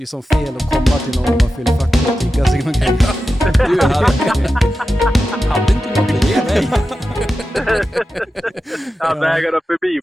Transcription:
0.33 analog synth bass D#1, violin section D#4, kick, closed hi-hat
0.46 closed hi-hat
0.60 analog synth bass D#1, closed hi-hat
0.73 analog synth bass D#1, violin section D#4, closed hi-hat
0.86 analog synth bass D#2, kick, snare, closed hi-hat
1.00 closed hi-hat
1.13 analog synth bass D#1, closed hi-hat
1.26 analog synth bass D#2, violin section A#3, closed hi-hat
1.40 analog synth bass D#1, kick, closed hi-hat
1.67 analog synth bass D#2, violin section A#3, closed hi-hat
1.80 analog synth bass D#1, closed hi-hat
1.93 analog synth bass D#2, kick, snare, closed hi-hat
2.07 violin section A#3, closed hi-hat
2.20 analog synth bass A#1, closed hi-hat
2.34 analog synth bass A#1, closed hi-hat
2.47 analog synth bass F#1, violin section F#4, kick, closed hi-hat
2.61 closed hi-hat
2.74 analog synth bass A#1, closed hi-hat
2.87 analog synth bass A#1, violin section F#4, closed hi-hat
3.00 analog synth bass F#1, kick, snare, closed hi-hat
3.14 closed hi-hat
3.28 analog synth bass F#1, snare, closed hi-hat
3.41 analog synth bass F#1, violin section D#4, closed hi-hat
3.54 analog synth bass F#1, kick, closed hi-hat
3.81 analog synth bass F#1, violin section C#4, closed hi-hat
3.94 analog synth bass F#1, closed hi-hat
4.08 analog synth bass C#2, kick, snare, closed hi-hat
4.21 violin section D#4, closed hi-hat
4.35 analog synth bass C#2, closed hi-hat
4.48 analog synth bass C#2, closed hi-hat
4.61 analog synth bass G#1, string section G#3 B3 D#4 A#4, violin section A#4, kick, closed hi-hat
4.75 closed hi-hat
4.88 analog synth bass G#1, closed hi-hat
5.02 analog synth bass G#1, violin section A#4, closed hi-hat
5.15 analog synth bass G#2, kick, snare, closed hi-hat
5.28 closed hi-hat
5.42 analog synth bass G#1, closed hi-hat
5.55 analog synth bass G#2, violin section F#4, closed hi-hat
5.68 analog synth bass G#1, kick, closed hi-hat
5.95 analog synth bass G#2, violin section D#4, closed hi-hat
6.09 analog synth bass G#1, closed hi-hat
6.22 analog synth bass G#2, kick, snare, closed hi-hat
6.35 violin section F#4, closed hi-hat
6.49 analog synth bass D#2, closed hi-hat
6.62 analog synth bass D#2, closed hi-hat
6.75 analog synth bass E1, string section E3 E4 G#4, violin section G#4, kick, closed hi-hat
6.89 closed hi-hat
7.02 analog synth bass G#1, closed hi-hat
7.16 analog synth bass G#1, violin section G#4, closed hi-hat
7.29 analog synth bass E1, kick, snare, closed hi-hat
7.42 closed hi-hat
7.56 analog synth bass E1, snare, closed hi-hat
7.69 analog synth bass E1, violin section E4, closed hi-hat
7.83 analog synth bass E1, kick, closed hi-hat
8.10 analog synth bass B1, violin section D#4, closed hi-hat
8.23 analog synth bass B1, closed hi-hat
8.36 analog synth bass E1, kick, snare, closed hi-hat
8.50 violin section C#4, closed hi-hat
8.63 analog synth bass E1, closed hi-hat
8.76 analog synth bass E1, closed hi-hat

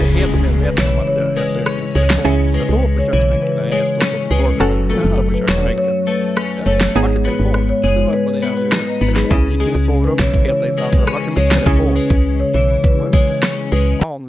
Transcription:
Already playing: fm bass C#2, clean electric guitar C#3, synth pluck C#4 E4 G#4, impact
0.19 clean electric guitar G#3, marimba G#4
0.34 fm bass C#2
0.63 marimba B4
0.78 fm bass B1, clean electric guitar E3, marimba C#5, snare
1.07 marimba C#5
1.37 clean electric guitar G#3, marimba B4
1.66 clean electric guitar C#4, cross-stick
1.95 fm bass C#2, clean electric guitar G#3, marimba C#5
2.10 snare
2.24 fm bass C#2, clean electric guitar C#3, synth pluck C#4 E4 G#4
2.54 clean electric guitar G#3, marimba B4
2.69 fm bass C#2
2.98 marimba C#5
3.13 fm bass B1, clean electric guitar E3, marimba C#5
3.42 marimba B4
3.72 clean electric guitar G#3, marimba C#5
4.01 clean electric guitar C#4, cross-stick, snare
4.31 fm bass C#2, clean electric guitar G#3, marimba B4
4.60 fm bass F#1, clean electric guitar F#2, synth pluck C#4 F#4 A4
4.89 clean electric guitar A3, marimba A4
5.04 fm bass F#1
5.34 marimba B4
5.48 fm bass E1, clean electric guitar F#3, marimba C#5, snare
5.78 marimba C#5
6.07 clean electric guitar A3, marimba B4
6.37 clean electric guitar C#4, cross-stick
6.66 fm bass F#1, clean electric guitar A3, marimba C#5
6.81 snare
6.95 fm bass G#1, clean electric guitar G#2, synth pluck B3 D#4 G#4
7.25 clean electric guitar B3, marimba B4
7.39 fm bass G#1
7.54 cross-stick
7.69 marimba C#5
7.84 fm bass F#1, clean electric guitar G#3, marimba C#5
8.13 marimba B4
8.42 clean electric guitar B3
8.57 marimba B4
8.72 clean electric guitar D#4, cross-stick, snare
8.87 marimba B4
9.01 fm bass G#1, clean electric guitar B3
9.16 marimba G#4, snare
9.30 fm bass C#2, clean electric guitar C#3, synth pluck C#4 E4 G#4, kick
9.60 clean electric guitar G#3, marimba G#4
9.75 fm bass C#2
10.04 marimba B4
10.19 fm bass B1, clean electric guitar E3, marimba C#5, kick, snare
10.34 kick
10.48 marimba C#5
10.78 clean electric guitar G#3, marimba B4
10.93 kick
11.07 clean electric guitar C#4, cross-stick
11.37 fm bass C#2, clean electric guitar G#3, marimba C#5
11.51 snare
11.66 fm bass C#2, clean electric guitar C#3, synth pluck C#4 E4 G#4, kick
11.96 clean electric guitar G#3, marimba B4
12.10 fm bass C#2, kick
12.40 marimba C#5
12.54 fm bass B1, clean electric guitar E3, marimba C#5
12.84 marimba B4, kick
13.13 clean electric guitar G#3, marimba C#5, kick
13.43 clean electric guitar C#4, cross-stick, snare
13.72 fm bass C#2, clean electric guitar G#3, marimba B4

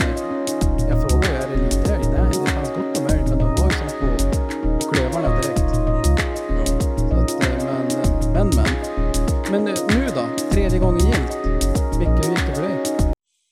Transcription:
0.00 handpan C#4, kick, clap, closed hi-hat, cabasa
0.16 handpan D#5, cabasa
0.30 handpan C#4
0.47 handpan D#4, closed hi-hat, cabasa
0.61 sub bass D#1, handpan D#4, kick, closed hi-hat, cabasa
0.78 handpan D#4, mid tom, cabasa
0.92 handpan D#5, mid tom
1.09 sub bass C#2, handpan F#4, closed hi-hat, cabasa
1.23 handpan G#4, kick, clap, closed hi-hat, cabasa
1.40 handpan D#5, cabasa
1.54 sub bass D#1, handpan C#4
1.71 sub bass F#1, handpan C#4, closed hi-hat, cabasa
1.85 handpan A#4, kick, closed hi-hat, cabasa
2.02 sub bass D#1, handpan D#4, mid tom, cabasa
2.16 sub bass A#1, handpan D#5
2.33 handpan F#4, closed hi-hat, cabasa
2.47 handpan C#4, kick, clap, closed hi-hat, cabasa
2.63 handpan D#5, cabasa
2.78 handpan C#4
2.95 handpan D#4, closed hi-hat, cabasa
3.08 sub bass D#1, handpan D#4, kick, closed hi-hat, cabasa
3.26 handpan D#4, mid tom, cabasa
3.40 handpan D#5, mid tom
3.57 sub bass C#2, handpan F#4, closed hi-hat, cabasa
3.71 handpan G#4, kick, clap, closed hi-hat, cabasa
3.87 handpan D#5, cabasa
4.01 sub bass D#1, handpan C#4
4.18 sub bass F#1, handpan C#4, closed hi-hat, cabasa
4.32 handpan A#4, kick, closed hi-hat, cabasa
4.49 handpan D#4, clap, cabasa
4.63 sub bass D#1, handpan D#4
4.80 handpan A#4, closed hi-hat, cabasa
4.94 handpan F4, kick, clap, closed hi-hat, cabasa
5.11 handpan C#5, cabasa
5.25 sub bass D#1, handpan D#5, mid tom
5.42 handpan F4, closed hi-hat, cabasa
5.56 sub bass D#1, handpan D#4, kick, closed hi-hat, cabasa
5.73 handpan D#4, mid tom, cabasa
5.87 handpan D#5, mid tom
6.04 sub bass C#2, handpan F4, closed hi-hat, cabasa
6.18 handpan G#4, kick, clap, closed hi-hat, cabasa
6.35 handpan D#5, cabasa
6.49 sub bass D#1, handpan C#4
6.66 sub bass D#1, handpan C#4, closed hi-hat, cabasa
6.80 handpan A#4, kick, closed hi-hat, cabasa
6.97 sub bass D#1, handpan D#4, mid tom, cabasa
7.11 sub bass A#1, handpan D#5
7.28 handpan F4, closed hi-hat, cabasa
7.41 handpan C#4, kick, clap, closed hi-hat, cabasa
7.58 handpan D#5, cabasa
7.73 handpan C#4
7.90 handpan D#4, closed hi-hat, cabasa
8.04 sub bass D#1, handpan D#4, kick, closed hi-hat, cabasa
8.21 handpan D#4, mid tom, cabasa
8.35 handpan D#5, mid tom
8.52 sub bass C#2, handpan F4, closed hi-hat, cabasa
8.66 handpan G#4, kick, clap, closed hi-hat, cabasa
8.83 handpan D#5, cabasa
8.97 sub bass D#1, handpan C#4
9.14 sub bass D#1, handpan C#4, closed hi-hat, cabasa
9.27 handpan A#4, kick, closed hi-hat, cabasa
9.44 handpan D#4, clap, cabasa
9.58 handpan D#5
9.75 handpan F4, closed hi-hat, cabasa
9.89 handpan C#4, kick, clap, closed hi-hat, cabasa
10.06 handpan D#5, cabasa
10.20 handpan C#4
10.37 handpan D#4, closed hi-hat, cabasa
10.51 sub bass D#1, handpan D#4, kick, closed hi-hat, cabasa
10.68 handpan D#4, mid tom, cabasa
10.82 handpan D#5, mid tom
10.99 sub bass C#2, handpan F#4, closed hi-hat, cabasa
11.13 handpan G#4, kick, clap, closed hi-hat, cabasa
11.30 handpan D#5, cabasa
11.44 sub bass D#1, handpan C#4
11.61 sub bass F#1, handpan C#4, closed hi-hat, cabasa
11.75 handpan A#4, kick, closed hi-hat, cabasa
11.92 sub bass D#1, handpan D#4, mid tom, cabasa
12.06 sub bass A#1, handpan D#5
12.23 handpan F#4, closed hi-hat, cabasa
12.37 handpan C#4, kick, clap, closed hi-hat, cabasa
12.54 handpan D#5, cabasa
12.68 handpan C#4
12.85 handpan D#4, closed hi-hat, cabasa
12.99 sub bass D#1, handpan D#4, kick, closed hi-hat, cabasa

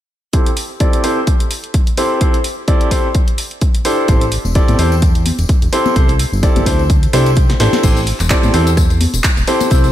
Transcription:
0.33 grand piano C4 E4 G4 A4 C5, kick, closed hi-hat
0.46 closed hi-hat
0.57 open hi-hat
0.80 grand piano C4 E4 G4 A4 D5, kick, closed hi-hat
0.93 closed hi-hat
1.04 grand piano C4 E4 G4 A4 C5, open hi-hat
1.27 kick, closed hi-hat
1.40 closed hi-hat
1.51 open hi-hat
1.64 closed hi-hat
1.74 kick, closed hi-hat
1.87 closed hi-hat
1.97 grand piano C4 E4 G4 A4 C5, open hi-hat
2.21 grand piano C4 E4 G4 A4 C5, kick, closed hi-hat
2.34 closed hi-hat
2.44 open hi-hat
2.68 grand piano C4 E4 G4 A4 D5, kick, closed hi-hat
2.81 closed hi-hat
2.91 grand piano C4 E4 G4 A4 C5, kick, open hi-hat
3.15 kick, closed hi-hat
3.28 closed hi-hat
3.38 open hi-hat
3.51 closed hi-hat
3.61 kick, closed hi-hat
3.75 closed hi-hat
3.85 grand piano D4 E4 G4 A4 C5, open hi-hat
4.08 analog synth bass A1, grand piano C4 E4 G4 A4 C5, kick, closed hi-hat, tambourine
4.21 closed hi-hat, tambourine
4.32 open hi-hat
4.45 analog synth bass E1, tambourine
4.55 grand piano C4 E4 G4 A4 D5, kick, closed hi-hat, tambourine
4.68 analog synth bass A2, closed hi-hat, tambourine, high conga
4.79 analog synth bass E2, grand piano C4 E4 G4 A4 C5, open hi-hat
4.92 tambourine
5.02 kick, closed hi-hat, tambourine
5.15 closed hi-hat, tambourine
5.26 open hi-hat, high conga
5.38 analog synth bass E1, closed hi-hat, tambourine
5.49 kick, closed hi-hat, tambourine
5.62 analog synth bass E1, closed hi-hat, tambourine
5.73 grand piano C4 E4 G4 A4 C5, open hi-hat
5.86 tambourine, high conga
5.96 analog synth bass C2, grand piano C4 E4 G4 A4 C5, kick, closed hi-hat, tambourine
6.08 closed hi-hat, tambourine
6.19 open hi-hat
6.33 analog synth bass G1, tambourine
6.43 grand piano C4 E4 G4 A4 D5, kick, closed hi-hat, tambourine
6.56 analog synth bass G1, closed hi-hat, tambourine, high conga
6.66 analog synth bass D2, grand piano C4 E4 G4 A4 C5, kick, open hi-hat
6.79 tambourine
6.90 kick, closed hi-hat, tambourine
7.03 closed hi-hat, tambourine
7.13 analog synth bass C2, grand piano D4 E4 G4 A4 C5, open hi-hat, high conga
7.26 closed hi-hat, tambourine
7.36 kick, closed hi-hat, tambourine
7.49 snare, closed hi-hat, tambourine
7.60 analog synth bass A1, grand piano D4 E4 G4 A4 C5, snare, open hi-hat
7.73 snare, tambourine, high conga
7.83 analog synth bass A1, grand piano C4 E4 G4 A4 C5, kick, closed hi-hat, crash, tambourine
7.97 closed hi-hat, tambourine
8.07 open hi-hat
8.20 analog synth bass E1, clap, closed hi-hat, tambourine
8.30 grand piano C4 E4 G4 A4 D5, kick, clap, closed hi-hat, tambourine
8.43 analog synth bass A2, closed hi-hat, tambourine, high conga
8.54 analog synth bass E2, grand piano C4 E4 G4 A4 C5, open hi-hat
8.67 closed hi-hat, tambourine
8.77 kick, cross-stick, closed hi-hat, tambourine
8.90 closed hi-hat, tambourine
9.01 open hi-hat, high conga
9.14 analog synth bass E1, closed hi-hat, tambourine
9.24 kick, clap, closed hi-hat, tambourine
9.37 analog synth bass E1, closed hi-hat, tambourine
9.47 grand piano C4 E4 G4 A4 C5, open hi-hat
9.60 closed hi-hat, tambourine, high conga
9.70 analog synth bass C2, grand piano C4 E4 G4 A4 C5, kick, closed hi-hat, tambourine
9.84 closed hi-hat, tambourine

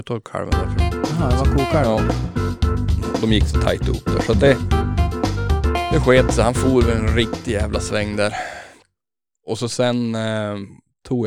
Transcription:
0.52 fingered electric bass G1, clean electric guitar B3 F4 A4, tenor saxophone G4, kick, closed hi-hat, muted conga, low conga
0.66 muted clean electric guitar stroke, muted conga
0.77 tenor saxophone F4, muted clean electric guitar stroke, kick, closed hi-hat, high conga
0.91 clean electric guitar B3 F4 A4, closed hi-hat
1.04 muted clean electric guitar stroke, muted fingered electric bass stroke, snare
1.19 fingered electric bass G1, tenor saxophone A#4, muted clean electric guitar stroke, closed hi-hat
1.30 tenor saxophone G4, kick, closed hi-hat, high conga, low conga
1.45 fingered electric bass B1, clean electric guitar B3 F4 A4, kick, closed hi-hat
1.56 tenor saxophone F4, closed hi-hat, muted conga
1.71 fingered electric bass G1, muted clean electric guitar stroke, snare, closed hi-hat, muted conga
1.84 closed hi-hat
1.97 fingered electric bass A#1, clean electric guitar B3 F4 A4, snare, closed hi-hat, high conga
2.10 fingered electric bass B1, muted clean electric guitar stroke, snare
2.24 muted conga, high conga
2.36 fingered electric bass F#1, clean electric guitar B3 F4 A4, snare, open hi-hat, low conga
2.50 muted clean electric guitar stroke, closed hi-hat
2.62 fingered electric bass G1, clean electric guitar B3 F4 A4, kick, closed hi-hat, muted conga, low conga
2.77 muted clean electric guitar stroke, closed hi-hat, muted conga
2.88 muted clean electric guitar stroke, kick, closed hi-hat, high conga
3.02 clean electric guitar B3 F4 A4, snare, closed hi-hat
3.14 muted fingered electric bass stroke, snare
3.28 fingered electric bass B1, muted clean electric guitar stroke, closed hi-hat, muted conga
3.40 kick, closed hi-hat, high conga, low conga
3.54 fingered electric bass A#1, clean electric guitar B3 F4 A4, kick, closed hi-hat
3.67 muted clean electric guitar stroke, closed hi-hat
3.81 fingered electric bass B1, muted clean electric guitar stroke, snare
3.94 closed hi-hat
4.06 fingered electric bass G1, clean electric guitar B3 F4 A4, snare, closed hi-hat, high conga
4.18 muted clean electric guitar stroke, snare, muted conga
4.32 fingered electric bass G2, kick, snare, closed hi-hat, muted conga, high conga
4.45 clean electric guitar B3 F4 A4, open hi-hat, low conga
4.59 fingered electric bass F#1, muted clean electric guitar stroke, closed hi-hat
4.71 fingered electric bass G1, clean electric guitar B3 F4 A4, tenor saxophone G4, kick, closed hi-hat, muted conga, low conga
4.85 muted clean electric guitar stroke
4.98 tenor saxophone F4, muted clean electric guitar stroke, kick, closed hi-hat, high conga
5.11 clean electric guitar B3 F4 A4, closed hi-hat
5.23 fingered electric bass G1, muted clean electric guitar stroke, snare
5.37 tenor saxophone A#4, muted clean electric guitar stroke, muted conga
5.49 tenor saxophone G4, kick, closed hi-hat, high conga, low conga
5.64 clean electric guitar B3 F4 A4, kick, closed hi-hat
5.75 tenor saxophone F4, muted clean electric guitar stroke, closed hi-hat
5.90 fingered electric bass B1, muted clean electric guitar stroke, snare
6.03 closed hi-hat
6.16 fingered electric bass A#1, clean electric guitar B3 F4 A4, snare, closed hi-hat, high conga
6.29 fingered electric bass B1, snare
6.42 high conga
6.55 fingered electric bass F#1, clean electric guitar B3 F4 A4, open hi-hat, low conga
6.69 muted clean electric guitar stroke, closed hi-hat
6.81 fingered electric bass G1, clean electric guitar B3 F4 A4, kick, closed hi-hat, low conga
6.95 muted clean electric guitar stroke, muted conga
7.08 muted clean electric guitar stroke, kick, closed hi-hat, high conga
7.21 clean electric guitar B3 F4 A4, snare, closed hi-hat
7.33 muted clean electric guitar stroke, muted fingered electric bass stroke, snare, muted conga, high conga
7.48 fingered electric bass F1, muted clean electric guitar stroke, closed hi-hat, muted conga
7.59 kick, closed hi-hat, high conga, low conga
7.73 fingered electric bass G1, clean electric guitar B3 F4 A4, kick, closed hi-hat
7.86 closed hi-hat, muted conga
7.99 fingered electric bass F1, muted clean electric guitar stroke, snare, closed hi-hat, muted conga
8.12 clean electric guitar B3 F4 A4, closed hi-hat
8.26 fingered electric bass G1, muted clean electric guitar stroke, snare, closed hi-hat, high conga
8.38 muted clean electric guitar stroke, snare, muted conga
8.52 fingered electric bass G2, kick, snare, high conga
8.64 clean electric guitar B3 F4 A4, closed hi-hat, low conga
8.79 fingered electric bass F#1, closed hi-hat

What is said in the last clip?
inte ihåg kalven därför. Jaha, det så- var kokalv. Ja, de gick så tajt ihop där. Så det, det sket sig. Han for väl en riktig jävla sväng där. Och så sen eh, tog